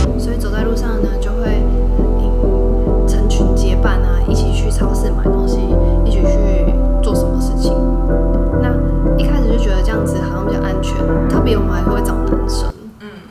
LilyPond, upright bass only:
\new Staff \with { instrumentName = "Upright bass" } { \clef bass \time 4/4 \key f \lydian \tempo 4 = 170 f,,1 | f,,1 | f,,1 | f,,1 |
f,,1 | f,,1 | f,,1 | f,,1 |
f,,1 | }